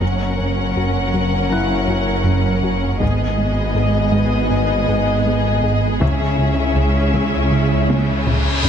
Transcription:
Already playing: F#6 A#6
0.01 F#1 F#2 F#3 A#3 C#4 A#4 F#5
0.39 F#2
0.76 F#2 F#4
1.14 F#2 F#3
1.50 F#2 E4 F#6
1.88 F#2 F#4
2.24 F#2 F#3
2.63 F#2 F#4
3.00 G#1 G#2 G#3 B3 G#4 D#5, taiko
3.38 G#2
3.75 G#2 G#4
4.12 G#2 G#3, taiko
4.50 G#2
4.88 G#2 G#4
5.25 G#2 G#3
5.63 G#2 G#4
6.00 C#2 C#3 G#3 C#4 E4 E5, taiko, reverse cymbal
6.39 C#2
6.76 C#2 C#4
7.14 C#2 C#3, taiko
7.51 C#2
7.89 C#2 C#4, taiko high
8.27 C#2 C#3, taiko low-mid
8.64 C#2 C#4, taiko low

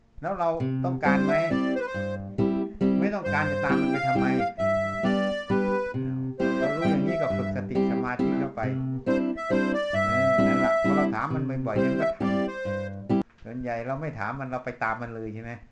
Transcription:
0.60 C3
1.05 G3 C4 E4 G4 C5
1.28 E5
1.50 G3 C4 E4 G4 D5
1.75 C5
1.80 B4
1.86 C5
1.94 G2
2.38 G3 C4 E4 G4
2.81 G3 C4 E4 G4
3.24 G2 C5
3.69 G3 C4 E4 G4 G5
3.94 F5
4.15 G3 C4 E4 G4 G5
4.39 F5
4.58 G2 E5
5.03 G3 B3 D4 G4 D5
5.49 G3 B3 D4 G4 B4
5.94 C3
6.39 G3 C4 E4 G4 C5
6.61 E5
6.81 G3 C4 G5
6.85 E4 G4
7.07 E5
7.30 G2
7.75 G3 C4 E4 G4
8.19 G3 C4 E4 G4
8.63 C3
9.06 G3 C4 D4 E4 C5
9.37 E5
9.50 G3 C4 D4 E4 C5
9.73 D5
9.93 G2 E5
10.38 G3 C4 D4 E4
10.84 G3 C4 D4 E4
11.30 C3
11.75 G3 C4 E4 G4 C5
12.01 E5
12.20 G3 C4 E4 G4 D5
12.47 C5
12.65 G2
13.09 G3 C4 E4 G4

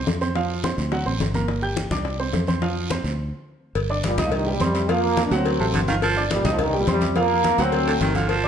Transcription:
Already playing: C4 C5 C6
0.07 F2, high bongo, low bongo, high conga, short guiro
0.21 C4 C5 C6, high bongo, short guiro
0.35 F3 F4 F5, high bongo, high conga, long guiro
0.50 high bongo, high conga
0.64 C4 C5 C6, high bongo, high conga, short guiro
0.78 D2, high conga, short guiro
0.92 F#3 F#4 F#5, high bongo, high conga, long guiro
1.06 A1 C4 C5 C6, high bongo, high conga
1.20 G1, high bongo, low bongo, high conga, short guiro
1.34 A#3 A#4 A#5, high bongo, high conga, short guiro
1.48 high bongo, high conga, long guiro
1.62 G4 G5 G6, high bongo, high conga
1.76 high bongo, high conga, short guiro
1.91 C2 D4 D5 D6, high conga, low conga, short guiro
2.05 high bongo, high conga, long guiro
2.19 C4 C5 C6, high bongo, high conga
2.33 F2, high bongo, low bongo, high conga, short guiro
2.47 C4 C5 C6, high bongo, high conga, short guiro
2.62 F3 F4 F5, high bongo, high conga, long guiro
2.76 high bongo, high conga
2.90 C4 C5 C6, high bongo, high conga, short guiro
3.04 D2, high conga, short guiro
3.75 G1, cowbell, high conga, long guiro
3.90 D4 D5 D6, high conga
4.04 A#2 G3, cowbell, high conga, short guiro
4.18 C2 D#4 D#5 D#6, cowbell, high conga, low conga, short guiro
4.24 A2 F3
4.32 G2 D#3, cowbell, high conga, long guiro
4.46 G3 G4 G5, high conga
4.53 A#2 G3
4.60 F2 C3 G3 C4 C5 C6, cowbell, high conga, short guiro
4.75 cowbell, short guiro
4.89 F3 A#3 F4 F5, cowbell, high conga, long guiro
5.03 high conga
5.17 A#3 A#4 A#5, cowbell, high conga, short guiro
5.26 D4
5.31 D2 F#3 C4 F#4 F#5, cowbell, high conga, short guiro
5.46 cowbell, high conga, long guiro
5.59 A1 C3 A3 A4 A5, high conga
5.74 G1 D3, cowbell, high conga, short guiro
5.88 D#3 F4 F5 F6, high conga, short guiro
6.02 F3, cowbell, high conga, long guiro
6.17 D4 D5 D6, high conga
6.30 A#2 G3, cowbell, high conga, short guiro
6.45 C2 D#4 D#5 D#6, cowbell, high conga, low conga, short guiro
6.52 A2 F3
6.59 G2 D#3, cowbell, high conga, low conga, long guiro
6.73 G3 G4 G5, high conga
6.80 A#2 G3
6.87 F2 C3 G3 C4 C5 C6, cowbell, high conga, short guiro
7.01 cowbell, high conga, short guiro
7.16 F3 A#3 F4 F5, cowbell, high conga, long guiro
7.30 high conga
7.44 A#3 A#4 A#5, cowbell, high conga, short guiro
7.58 D2 F#3 C4 F#4 F#5, cowbell, high conga, short guiro
7.72 cowbell, high conga, long guiro
7.87 D3 A3 A4 A5, high conga
8.01 G1 D#3, cowbell, high conga, short guiro
8.14 D3 F4 F5 F6, high conga, short guiro
8.28 F3, cowbell, high conga, long guiro
8.44 D4 D5 D6, high conga

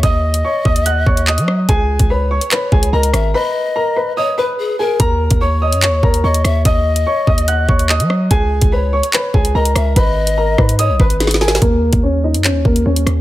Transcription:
0.03 D#2 D#5 D#6, kick, closed hi-hat
0.34 closed hi-hat
0.45 C#5 C#6
0.65 D#2 D#5 D#6, kick
0.76 closed hi-hat
0.86 F#5 F#6, closed hi-hat
1.07 D#2 C#5 C#6, kick
1.17 closed hi-hat
1.27 D#5 D#6, clap
1.38 F#3, closed hi-hat
1.48 cross-stick
1.69 C#2 G#4 G#5, kick, closed hi-hat
1.99 C#2, kick, closed hi-hat
2.10 B4 C#5 B5
2.31 C#5 C#6
2.41 closed hi-hat
2.51 B4 B5, clap, closed hi-hat
2.72 C#2 G#4 G#5, kick
2.83 closed hi-hat
2.93 C#2 A#4 D#5 A#5
3.03 closed hi-hat
3.13 G#1 E5, cross-stick, closed hi-hat
3.34 B4 D#5 B5
3.76 A#4 A#5
3.96 B4 B5
4.17 C#5 D#5 D#6
4.38 B4 B5
4.58 G#4
4.79 G#4 A#4 G#5
5.00 D#2 A#4 A#5, kick, closed hi-hat
5.31 D#2, kick, closed hi-hat
5.41 C#5 C#6
5.62 D#5 D#6
5.72 F#2, closed hi-hat
5.82 C#5 C#6, clap, closed hi-hat
5.88 D#2
6.03 D#2 A#4 A#5, kick
6.14 closed hi-hat
6.24 D#2 C#5 D#5 C#6
6.34 closed hi-hat
6.45 D#2 E5, cross-stick, closed hi-hat
6.65 D#2 D#5 D#6, kick, closed hi-hat
6.96 closed hi-hat
7.07 C#5 C#6
7.27 D#2 D#5 D#6, kick
7.38 closed hi-hat
7.48 F#5 F#6, closed hi-hat
7.69 D#2 C#5 C#6, kick
7.79 closed hi-hat
7.89 D#5 D#6, clap
8.00 F#3, closed hi-hat
8.10 cross-stick
8.31 C#2 G#4 G#5, kick, closed hi-hat
8.62 C#2, kick, closed hi-hat
8.72 B4 C#5 B5
8.93 C#5 C#6
9.03 closed hi-hat
9.13 B4 B5, clap, closed hi-hat
9.34 C#2 G#4 G#5, kick
9.45 closed hi-hat
9.55 C#2 A#4 D#5 A#5
9.65 closed hi-hat
9.75 C#2 E5, cross-stick, closed hi-hat
9.96 G#1 B4 D#5 B5, kick, closed hi-hat
10.27 closed hi-hat
10.38 A#4 A#5
10.58 G#2 B4 B5, kick, cross-stick
10.69 closed hi-hat
10.79 C#5 D#5 D#6, closed hi-hat
10.89 B1
11.00 G#1 B4 B5, kick
11.10 closed hi-hat
11.20 G#4, snare, closed hi-hat
11.27 snare, closed hi-hat
11.34 snare
11.41 G#4 A#4 G#5, snare
11.48 snare
11.55 snare
11.62 D#2 A#3 A#4, kick, closed hi-hat
11.93 D#2, kick, closed hi-hat
12.03 C#4 C#5
12.24 D#4 D#5
12.34 F#2, closed hi-hat
12.44 C#4 C#5, clap, closed hi-hat
12.50 D#2
12.65 D#2 A#3 A#4, kick
12.76 closed hi-hat
12.86 D#2 C#4 C#5
12.96 closed hi-hat
13.06 D#2, cross-stick, closed hi-hat

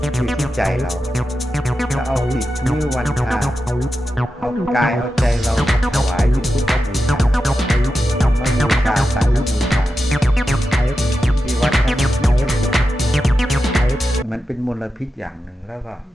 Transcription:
Already playing: B1 B3 A4 D5
0.03 D3, shaker
0.14 B2, shaker
0.28 B3, shaker
0.39 C#3, shaker
0.54 shaker
0.64 B2, shaker
0.78 D3, shaker
0.90 shaker
1.04 shaker
1.15 B2 F#5, shaker
1.30 shaker
1.41 shaker
1.54 D3, shaker
1.65 B2, shaker
1.79 B3, shaker
1.90 C#3, shaker
2.05 shaker
2.15 B2, shaker
2.30 D3, shaker
2.41 shaker
2.56 shaker
2.66 B2, shaker
2.81 shaker
2.92 shaker
3.05 D3, shaker
3.16 B2, shaker
3.30 B3, shaker
3.41 C#3, shaker
3.56 shaker
3.67 B2, shaker
3.81 D3, shaker
3.93 shaker
4.07 shaker
4.17 B2, swell
4.42 B3
4.57 E3
4.67 B3
4.82 D3
4.93 B2
5.18 B2 B3 A4 D5, kick, closed hi-hat, crash, sub drop, shaker
5.32 closed hi-hat, shaker
5.43 B1, open hi-hat, shaker
5.57 D3, snare, closed hi-hat, shaker
5.68 B2, kick, clap, closed hi-hat, shaker
5.83 B3, closed hi-hat, shaker
5.93 B1 C#3, open hi-hat, shaker
6.08 closed hi-hat, shaker
6.19 B2, kick, closed hi-hat, shaker
6.33 D3, shaker
6.44 F#1, mid tom, open hi-hat, shaker
6.58 closed hi-hat, shaker
6.69 B2, kick, clap, closed hi-hat, shaker
6.84 shaker
6.94 B1, mid tom, open hi-hat, shaker
7.09 D3, closed hi-hat, shaker
7.20 B2, kick, closed hi-hat, shaker
7.34 B3, closed hi-hat, shaker
7.45 B1 C#3, open hi-hat, shaker
7.59 snare, closed hi-hat, shaker
7.70 B2, kick, clap, closed hi-hat, shaker
7.84 D3, closed hi-hat, shaker
7.95 B1, mid tom, open hi-hat, shaker
8.10 closed hi-hat, shaker
8.20 B2, kick, closed hi-hat, shaker
8.35 shaker
8.46 F#1, clap, mid tom, open hi-hat, shaker
8.60 D3, closed hi-hat, shaker
8.71 B2, kick, clap, closed hi-hat, shaker
8.85 B3, shaker
8.96 B1 C#3, mid tom, open hi-hat, shaker
9.11 closed hi-hat, shaker
9.21 B2, kick, closed hi-hat, shaker
9.36 D3, closed hi-hat, shaker
9.47 B1, open hi-hat, shaker
9.61 snare, closed hi-hat, shaker
9.72 B2, kick, clap, closed hi-hat, shaker
9.86 closed hi-hat, shaker
9.97 B1, open hi-hat, shaker
10.11 D3, closed hi-hat, shaker
10.22 B2, kick, closed hi-hat, shaker
10.36 B3, shaker
10.47 F#1 C#3, mid tom, open hi-hat, shaker
10.62 closed hi-hat, shaker
10.72 B2, kick, clap, closed hi-hat, shaker
10.87 D3, shaker
10.98 B1, mid tom, open hi-hat, shaker
11.12 closed hi-hat, shaker
11.23 B2, kick, closed hi-hat, shaker
11.37 closed hi-hat, shaker
11.48 B1, open hi-hat, shaker
11.62 D3, snare, closed hi-hat, shaker
11.73 B2, kick, clap, closed hi-hat, shaker
11.88 B3, closed hi-hat, shaker
11.98 B1 C#3, mid tom, open hi-hat, shaker
12.13 closed hi-hat, shaker
12.24 B2, kick, closed hi-hat, shaker
12.38 D3, closed hi-hat, shaker
12.49 F#1, clap, mid tom, open hi-hat, shaker
12.63 closed hi-hat, shaker
12.74 B2, kick, clap, closed hi-hat, shaker
12.89 shaker
12.99 B1, mid tom, open hi-hat, shaker
13.14 D3, closed hi-hat, shaker
13.25 B2 C#5, kick, closed hi-hat, shaker
13.39 B3, closed hi-hat, shaker
13.50 B1 C#3, open hi-hat, shaker
13.64 snare, closed hi-hat, shaker
13.75 B2, kick, clap, closed hi-hat, shaker
13.89 D3, closed hi-hat, shaker
14.00 B1, open hi-hat, shaker
14.15 closed hi-hat, shaker

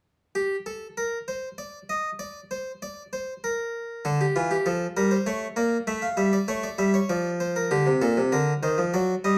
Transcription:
0.35 G4
0.66 A4
0.97 A#4
1.28 C5
1.58 D5
1.89 D#5
2.19 D5
2.51 C5
2.82 D5
3.13 C5
3.44 A#4
4.05 D3 A4
4.21 G4
4.36 E3 F4
4.51 G4
4.66 F3 A4
4.97 G3 A#4
5.11 C5
5.26 A3 C#5
5.56 A#3 D5
5.87 A3 E5
6.02 F5
6.17 G3 E5
6.33 D5
6.48 A3 C#5
6.63 D5
6.78 G3 E5
6.94 C#5
7.09 F3 D5
7.40 C5
7.56 A#4
7.71 D3 G4
7.86 C3
8.02 A#2 A4
8.17 C3
8.32 D3 A#4
8.63 D#3 C5
8.78 F3
8.94 F#3 D5
9.24 G3 D#5

